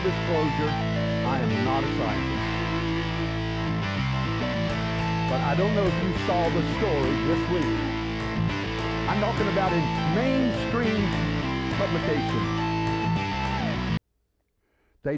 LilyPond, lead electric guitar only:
\new Staff \with { instrumentName = "Lead electric guitar" } { \time 4/4 \key a \minor \tempo 4 = 103 r8 a''8 g''16 e''16 d''16 d''16 c''16 a'16 g'16 e'16 d'8 e'8~ | e'4. r2 d''8 | r8 a''8 g''16 e''16 dis''16 d''16 c''16 a'16 g'16 e'16 d'8 e'8~ | e'4. r2 r8 |
r8 a''8 g''16 e''16 d''16 d''16 c''16 a'16 g'16 e'16 d'8 e'8 | r8 e''16 g''16 c'''16 d'''16 a''2 r8 | }